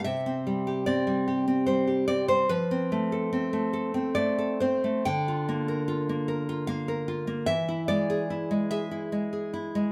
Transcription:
\new Staff \with { instrumentName = "Nylon-string guitar" } { \time 3/4 \key f \lydian \tempo 4 = 73 << { e''4 d''4 c''8 d''16 c''16 | b'2 d''8 c''8 | g''2 f''4 | e''8 d''4 e''8 r4 | } \\ { c16 c'16 g16 g'16 c'16 g16 g'16 c'16 g16 g'16 c'16 g16 | f16 c'16 a16 a'16 c'16 a16 a'16 c'16 a16 a'16 c'16 a16 | d16 f'16 bes16 bes'16 f'16 bes16 bes'16 f'16 bes16 bes'16 f'16 bes16 | e16 e'16 gis16 gis'16 e'16 gis16 gis'16 e'16 gis16 gis'16 e'16 gis16 | } >> }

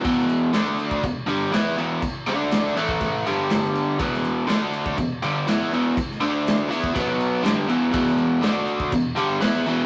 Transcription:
<<
  \new Staff \with { instrumentName = "Overdriven electric guitar" } { \clef bass \time 4/4 \key e \minor \tempo 4 = 122 <e, b, e>4 <d a d'>4 <e, b,>8 <g, d g>8 <e b e'>8 <e, b, e>8 | r8 <d a d'>4 <a, e a>4 <g, d g>4. | <e, b, e>4 <d a d'>4 <e, b,>8 <g, d g>8 <e b e'>8 <e, b, e>8 | r8 <d a d'>4 <e b e'>8 <b, fis b>4 <g, d g>8 <e, b, e>8 |
<e, b, e>4 <d a d'>4 <e, b,>8 <g, d g>8 <e b e'>8 <e, b, e>8 | }
  \new DrumStaff \with { instrumentName = "Drums" } \drummode { \time 4/4 <cymc bd>16 sn16 cymc8 <cymc sn>8 cymc16 bd16 <cymc bd>8 cymc8 <cymc sn>8 cymc8 | <cymc bd>8 cymc8 <cymc sn>8 cymc16 bd16 <cymc bd>8 cymc8 <cymc sn>16 sn16 cymc8 | <cymc bd>16 sn16 cymc8 <cymc sn>8 cymc16 bd16 <cymc bd>8 cymc8 <cymc sn>8 cymc8 | <cymc bd>16 sn16 cymc8 <cymc sn>8 cymc16 bd16 <cymc bd>8 cymc8 <cymc sn>8 cymc8 |
<cymc bd>16 sn16 cymc8 <cymc sn>8 cymc16 bd16 <cymc bd>8 cymc8 <cymc sn>16 sn16 cymc8 | }
>>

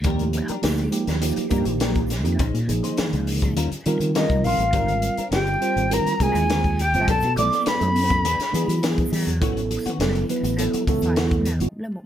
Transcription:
<<
  \new Staff \with { instrumentName = "Flute" } { \time 4/4 \key ees \lydian \tempo 4 = 102 r1 | r2. ees''8 f''8~ | f''4 g''4 bes''8 aes''4 g''8 | a''8 d'''8 b''2 r4 |
r1 | }
  \new Staff \with { instrumentName = "Hollow-body jazz guitar" } { \time 4/4 \key ees \lydian r1 | r2. ees'8 f'8~ | f'4 g'4 bes'8 aes'4 g'8 | a'8 d''8 b'2 r4 |
r1 | }
  \new Staff \with { instrumentName = "Clean electric guitar" } { \time 4/4 \key ees \lydian <bes d' g' bes'>16 r8 <d' g' bes'>16 r4. <bes d' g' bes'>16 r16 <bes d' g' bes'>16 r8. | <des' ees' aes' c''>16 r8 <ees' aes' c''>16 r4 <g des' f' bes'>16 r16 <g des' f' bes'>16 r16 <g des' f' bes'>16 r8. | <g c' d' bes'>16 r8 <c' d' bes'>16 r4. <g c' d' bes'>16 r16 <g c' d' bes'>16 r8. | <fis b d' a'>16 r8 <b d' a'>16 r4 <b d' gis'>16 r16 <b d' gis'>16 r16 <b d' gis'>16 r8. |
<e b cis' fis'>16 r8 <b cis' fis'>16 r4. <e b cis' fis'>16 r16 <e b cis' fis'>16 r8. | }
  \new Staff \with { instrumentName = "Tine electric piano" } { \time 4/4 \key ees \lydian <f bes ees' g'>8. r16 <f bes ees' g'>8 <f bes ees' g'>8 <f bes ees' g'>8 <f bes ees' g'>4 r16 <f bes ees' g'>16 | r8 <f bes ees' aes'>4. r8 <g c' f' bes'>8 <g c' f' bes'>8. r16 | <g c' f' bes'>8. r16 <g c' f' g'>8 <g c' f' c''>8 <g c' f' bes'>8 <aes c' f' aes'>4 r16 <g c' f' c''>16 | r8 <fis b e' a'>4. r8 <ges b e' gis'>8 <ges b e' gis'>8. r16 |
<fis b e' a'>8. r16 <fis b e' a'>8 <fis b e' b'>8 <fis b e' a'>8 <fis b e' a'>4 r16 <fis b e' fis'>16 | }
  \new Staff \with { instrumentName = "Fingered electric bass" } { \clef bass \time 4/4 \key ees \lydian ees,8. r16 d,8 r16 ees,8 r16 g,16 bes,,4 f,16 | bes,,16 bes,16 bes,,16 r8 des,8. ees,16 r16 ees16 ees8 c,16 bes,,16 a,,16 | aes,,8. r16 g,,8 r16 aes,,8 r16 c,16 ees,4 aes,,16 | b,,16 b,16 b,,16 r8 fis,8. e,16 r16 e16 e8. e16 e,16 |
a,,8. r16 fis,,8 r16 a,,8 r16 cis,16 e,4 aes,,16 | }
  \new DrumStaff \with { instrumentName = "Drums" } \drummode { \time 4/4 <hh bd>16 hh16 hh16 hh16 <hh sn>16 hh16 hh16 <hh sn>16 hh16 hh16 <hh bd>16 hh16 <hh sn>16 <hh bd>16 <hh sn>16 hh16 | <hh bd>16 hh16 hh16 hh16 <hh sn>16 hh16 hho16 <hh bd>16 hh16 hh16 hh16 hh16 <hh sn>16 <hh bd>16 hho16 hh16 | <hh bd>16 hh16 hh16 hh16 <hh sn>16 hh16 hh16 hh16 hh16 hh16 <hh bd>16 hh16 <hh sn>16 <hh bd>16 hh16 hh16 | <hh bd>16 hh16 hh16 hh16 <hh sn>16 hh16 hho16 <hh bd>16 hh16 <hh sn>16 hh16 hh16 <hh sn>16 <hh bd>16 hho16 hh16 |
<hh bd>16 hh16 hh16 hh16 <hh sn>16 hh16 hh16 hh16 hh16 hh16 <hh bd>16 hh16 <hh sn>16 <hh bd>16 hh16 hh16 | }
>>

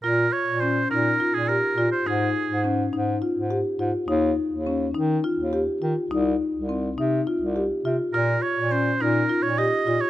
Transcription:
<<
  \new Staff \with { instrumentName = "Oboe" } { \time 7/8 \key bes \dorian \tempo 4 = 104 bes'8 des''8 c''8 bes'8. aes'16 bes'8. c''16 | aes'4 r2 r8 | r2. r8 | r2. r8 |
bes'8 des''8 c''8 bes'8. des''16 ees''8. des''16 | }
  \new Staff \with { instrumentName = "Marimba" } { \time 7/8 \key bes \dorian f'4 des'8 ees'8 f'8 g'8 f'8 | ees'4 des'8 ees'8 f'8 g'8 f'8 | ees'4 des'8 ees'8 f'8 g'8 f'8 | ees'4 c'8 ees'8 f'8 g'8 f'8 |
f'4 des'8 ees'8 f'8 g'8 f'8 | }
  \new Staff \with { instrumentName = "Bass clarinet" } { \clef bass \time 7/8 \key bes \dorian bes,8 r16 bes,8. bes,8 r16 bes,8 r16 bes,16 r16 | aes,8 r16 aes,8. aes,8 r16 aes,8 r16 aes,16 r16 | ees,8 r16 ees,8. ees8 r16 ees,8 r16 ees16 r16 | c,8 r16 c,8. c8 r16 c,8 r16 c16 r16 |
bes,8 r16 bes,8. bes,8 r16 bes,8 r16 bes,16 r16 | }
>>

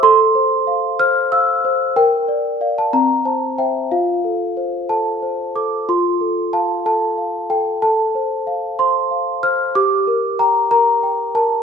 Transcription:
\new Staff \with { instrumentName = "Celesta" } { \time 6/8 \key f \major \tempo 4. = 62 << { c'''4. f'''8 e'''4 | g''4~ g''16 a''16 bes''8 a''8 g''8 | f''4. a''4 d'''8 | c'''4 a''8 a''4 g''8 |
a''4. c'''4 f'''8 | d'''4 bes''8 bes''4 a''8 | } \\ { a'8 c''8 f''8 c''8 f''8 c''8 | bes'8 d''8 <d'' f''>8 c'8 c''8 <c'' e''>8 | f'8 a'8 c''8 a'8 c''8 a'8 | f'8 a'8 f''8 a'8 f''8 a'8 |
a'8 c''8 f''8 c''8 f''8 c''8 | g'8 bes'8 g''8 bes'8 g''8 bes'8 | } >> }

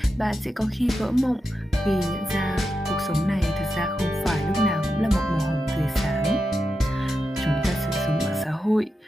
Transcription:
<<
  \new Staff \with { instrumentName = "Mandolin" } { \time 6/8 \key c \lydian \tempo 4. = 71 r2. | g''8 d''8 g'8 g''8 d''4 | g''8 d''8 g'8 g''8 d''8 g'8 | e''8 c''8 e'8 e''8 c''4 |
e''8 c''8 e'8 e''8 c''8 e'8 | }
  \new Staff \with { instrumentName = "Steel-string acoustic guitar" } { \time 6/8 \key c \lydian << { r2. | d''4 a'4 d''4 | d''4 a'4 d''4 | c''4 g'4 d''4 |
c''4 g'4 d''4 | } \\ { r2. | g,4. g4. | g,4. g4. | c4. g4. |
c4. g4. | } >> }
  \new Staff \with { instrumentName = "Fingered electric bass" } { \clef bass \time 6/8 \key c \lydian c,4 c,8 c,4 a,,8 | g,,4 g,,8 g,,4 d,8 | g,,4 g,,8 g,,4 d,8 | c,4 c,8 c,4 g,8 |
c,4 c,8 c,4 g,8 | }
  \new DrumStaff \with { instrumentName = "Drums" } \drummode { \time 6/8 <hh bd>8 hh8 hh8 <hh bd sn>8 hh8 hh8 | <hh bd>8 hh8 hh8 <hh bd sn>8 hh8 hh8 | <hh bd>8 hh8 hh8 <hh bd sn>8 hh8 hh8 | <hh bd>8 hh8 hh8 <hh bd sn>8 hh8 hh8 |
<hh bd>8 hh8 hh8 <hh bd sn>8 hh8 hh8 | }
>>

